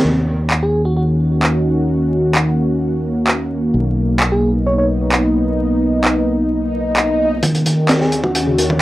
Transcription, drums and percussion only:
0.50 clap loud
1.43 clap loud
2.35 clap loud
3.27 clap loud
4.20 clap loud
5.12 clap loud
6.04 clap loud
6.97 clap loud
7.43 kick loud
7.43 closed hi-hat medium
7.55 closed hi-hat soft
7.66 closed hi-hat medium
7.89 snare loud
7.89 clap loud
7.89 closed hi-hat medium
8.01 snare soft
8.12 closed hi-hat medium
8.24 kick medium
8.35 closed hi-hat medium
8.58 closed hi-hat medium
8.70 kick medium

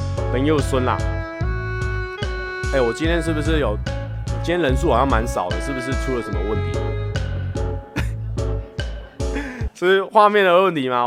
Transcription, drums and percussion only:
0.18 kick medium
0.18 closed hi-hat medium
0.58 kick loud
0.58 cross-stick loud
0.99 kick medium
0.99 closed hi-hat medium
1.41 kick loud
1.82 kick medium
1.82 closed hi-hat medium
2.22 kick loud
2.22 cross-stick loud
2.63 kick medium
2.63 open hi-hat medium
3.04 kick loud
3.45 kick medium
3.45 closed hi-hat medium
3.86 kick loud
3.86 cross-stick loud
4.27 kick medium
4.27 closed hi-hat medium
4.69 kick loud
5.10 kick medium
5.10 closed hi-hat medium
5.50 kick loud
5.50 cross-stick loud
5.92 kick medium
5.92 open hi-hat medium
6.33 kick medium
6.74 kick medium
6.74 closed hi-hat medium
7.15 kick loud
7.15 cross-stick loud
7.55 kick medium
7.55 closed hi-hat medium
7.97 kick loud
8.38 kick medium
8.38 closed hi-hat medium
8.79 kick medium
8.79 cross-stick loud
9.20 kick medium
9.20 open hi-hat medium
9.61 kick medium

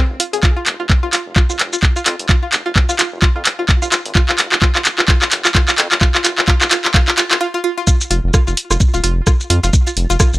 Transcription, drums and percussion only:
0.20 closed hi-hat loud
0.33 closed hi-hat soft
0.43 kick loud
0.43 clap medium
0.66 clap medium
0.66 closed hi-hat medium
0.90 kick loud
0.90 clap medium
1.13 clap medium
1.13 closed hi-hat medium
1.13 shaker soft
1.36 kick loud
1.36 clap medium
1.50 shaker soft
1.59 clap medium
1.59 closed hi-hat medium
1.73 shaker soft
1.83 kick loud
1.83 clap medium
1.96 shaker soft
2.06 clap medium
2.06 closed hi-hat medium
2.19 closed hi-hat soft
2.29 kick loud
2.29 clap medium
2.52 clap medium
2.52 closed hi-hat medium
2.52 shaker soft
2.76 kick loud
2.76 clap medium
2.89 shaker soft
2.99 clap medium
2.99 closed hi-hat medium
2.99 shaker soft
3.22 kick loud
3.22 clap medium
3.45 clap medium
3.45 closed hi-hat medium
3.69 kick loud
3.69 clap medium
3.82 shaker soft
3.92 clap medium
3.92 closed hi-hat medium
3.92 shaker soft
4.06 closed hi-hat soft
4.15 kick loud
4.15 clap loud
4.29 clap medium
4.38 clap medium
4.38 closed hi-hat medium
4.52 clap medium
4.62 kick loud
4.62 clap medium
4.75 clap medium
4.85 clap medium
4.85 closed hi-hat medium
4.85 shaker soft
4.98 clap medium
5.08 kick loud
5.08 clap loud
5.22 clap medium
5.22 shaker soft
5.32 clap loud
5.32 closed hi-hat medium
5.45 clap medium
5.45 shaker soft
5.55 kick loud
5.55 clap loud
5.68 clap medium
5.68 shaker soft
5.78 clap loud
5.78 closed hi-hat medium
5.92 clap medium
5.92 closed hi-hat soft
6.01 kick loud
6.01 clap loud
6.15 clap medium
6.25 clap loud
6.25 closed hi-hat medium
6.25 shaker soft
6.38 clap medium
6.48 kick loud
6.48 clap loud
6.61 clap medium
6.61 shaker soft
6.71 clap loud
6.71 closed hi-hat medium
6.71 shaker soft
6.85 clap loud
6.94 kick loud
6.94 clap loud
7.08 clap loud
7.18 clap loud
7.18 closed hi-hat medium
7.18 shaker soft
7.31 clap loud
7.31 closed hi-hat soft
7.87 kick loud
7.87 shaker medium
8.01 shaker soft
8.11 closed hi-hat medium
8.34 kick loud
8.34 cross-stick loud
8.34 shaker medium
8.47 shaker soft
8.57 closed hi-hat medium
8.71 cross-stick medium
8.71 shaker soft
8.80 kick loud
8.80 shaker medium
8.94 shaker soft
9.04 closed hi-hat loud
9.27 kick loud
9.27 cross-stick medium
9.27 shaker medium
9.40 shaker soft
9.50 closed hi-hat medium
9.64 closed hi-hat soft
9.64 shaker soft
9.73 kick loud
9.73 shaker medium
9.87 shaker soft
9.97 closed hi-hat medium
10.10 shaker soft
10.20 kick loud
10.20 cross-stick loud
10.20 shaker medium
10.34 shaker soft

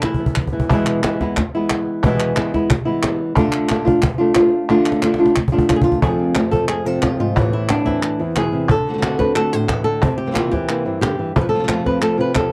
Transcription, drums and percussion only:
0.02 cajon slap medium
0.02 clap medium
0.14 cajon bass medium
0.26 cajon bass medium
0.35 cajon bass medium
0.35 clap medium
0.47 cajon bass medium
0.60 cajon bass medium
0.70 cajon bass medium
0.86 clap medium
1.03 cajon slap loud
1.03 clap medium
1.21 cajon bass medium
1.21 cajon slap soft
1.37 cajon bass medium
1.37 cajon slap soft
1.37 clap medium
1.70 cajon slap medium
1.70 clap medium
1.87 cajon slap soft
2.04 cajon bass medium
2.20 clap medium
2.36 cajon slap loud
2.36 clap medium
2.54 cajon bass medium
2.54 cajon slap soft
2.70 cajon bass medium
2.70 clap medium
3.03 cajon slap loud
3.03 clap medium
3.37 cajon bass medium
3.52 clap medium
3.69 cajon slap loud
3.69 clap medium
3.87 cajon bass medium
4.02 cajon bass medium
4.02 clap medium
4.35 cajon slap medium
4.35 clap medium
4.53 cajon slap soft
4.70 cajon slap medium
4.86 clap medium
4.92 cajon slap medium
5.02 cajon slap medium
5.02 clap medium
5.14 cajon slap medium
5.26 cajon slap medium
5.36 cajon bass medium
5.36 clap medium
5.48 cajon bass medium
5.58 cajon bass medium
5.69 cajon bass medium
5.69 clap medium
5.82 cajon bass medium
5.92 cajon bass medium
6.02 cajon bass medium
6.19 cajon slap soft
6.35 cajon slap loud
6.35 clap medium
6.53 cajon bass medium
6.68 clap medium
7.02 cajon bass medium
7.02 cajon slap medium
7.02 clap medium
7.37 cajon bass medium
7.53 cajon slap soft
7.69 cajon slap loud
7.69 clap medium
7.87 cajon bass medium
7.87 cajon slap soft
8.03 clap medium
8.36 cajon slap medium
8.36 clap medium
8.69 cajon bass medium
8.87 cajon slap soft
9.03 cajon slap loud
9.03 clap medium
9.20 cajon bass medium
9.20 cajon slap soft
9.36 clap medium
9.69 cajon bass medium
9.69 cajon slap loud
9.69 clap medium
10.03 cajon bass medium
10.20 cajon slap soft
10.36 cajon slap loud
10.36 clap medium
10.53 cajon bass medium
10.53 cajon slap soft
10.69 clap medium
10.87 cajon slap soft
11.03 cajon slap medium
11.03 clap medium
11.36 cajon bass medium
11.68 cajon slap medium
11.68 clap medium
11.86 cajon bass medium
11.86 cajon slap soft
12.02 clap medium
12.35 cajon bass medium
12.35 cajon slap medium
12.35 clap medium

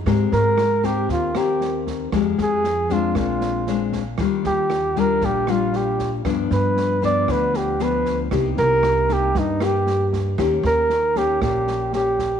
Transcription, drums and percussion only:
0.06 kick medium
0.06 cross-stick medium
0.06 snare soft
0.32 snare soft
0.58 cross-stick medium
0.58 snare soft
0.84 kick soft
0.84 snare soft
1.09 kick soft
1.09 snare soft
1.35 cross-stick medium
1.35 snare soft
1.61 snare soft
1.87 kick soft
1.87 snare soft
2.12 kick soft
2.12 cross-stick medium
2.12 snare soft
2.38 snare soft
2.64 snare soft
2.90 kick soft
2.90 snare soft
3.15 kick medium
3.15 cross-stick soft
3.15 snare soft
3.41 snare soft
3.67 snare soft
3.93 kick soft
3.93 snare soft
4.18 kick medium
4.18 cross-stick medium
4.18 snare soft
4.44 snare soft
4.70 cross-stick medium
4.70 snare soft
4.96 kick soft
4.96 snare soft
5.21 kick medium
5.21 snare soft
5.47 cross-stick medium
5.47 snare soft
5.73 snare soft
5.99 kick soft
5.99 snare soft
6.25 kick medium
6.25 cross-stick medium
6.25 snare soft
6.51 snare soft
6.77 snare soft
7.02 kick soft
7.02 snare soft
7.28 kick medium
7.28 cross-stick medium
7.28 snare soft
7.54 snare soft
7.79 snare soft
8.05 kick soft
8.05 snare soft
8.31 kick medium
8.31 cross-stick medium
8.31 snare soft
8.57 snare soft
8.83 cross-stick medium
8.83 snare soft
9.09 kick soft
9.09 snare soft
9.35 kick medium
9.35 snare soft
9.60 cross-stick medium
9.60 snare soft
9.87 snare soft
10.13 kick soft
10.13 snare soft
10.38 kick medium
10.38 cross-stick medium
10.38 snare soft
10.64 snare soft
10.90 snare soft
11.16 kick soft
11.16 snare soft
11.41 kick medium
11.41 cross-stick medium
11.41 snare soft
11.67 snare soft
11.93 snare soft
12.19 kick soft
12.19 snare soft

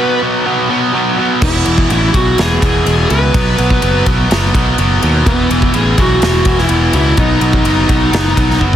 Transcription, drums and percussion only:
1.42 kick loud
1.42 crash loud
1.66 ride medium
1.78 kick medium
1.90 ride loud
2.14 kick medium
2.14 ride medium
2.38 snare loud
2.38 ride loud
2.62 kick medium
2.62 ride medium
2.86 ride loud
3.10 ride medium
3.34 kick loud
3.34 ride loud
3.58 ride medium
3.70 kick medium
3.82 ride loud
4.06 kick medium
4.06 ride medium
4.31 snare loud
4.31 ride loud
4.55 kick medium
4.55 ride medium
4.78 ride loud
5.03 ride medium
5.26 kick loud
5.26 ride loud
5.51 ride medium
5.62 kick medium
5.74 ride loud
5.98 kick medium
5.98 ride medium
6.22 snare loud
6.22 ride loud
6.45 kick medium
6.45 ride medium
6.58 snare soft
6.69 ride loud
6.93 ride medium
7.17 kick loud
7.17 ride loud
7.41 ride medium
7.53 kick medium
7.65 ride loud
7.89 kick medium
7.89 ride medium
8.13 snare loud
8.13 ride loud
8.37 kick medium
8.37 ride medium
8.50 snare soft
8.61 kick medium

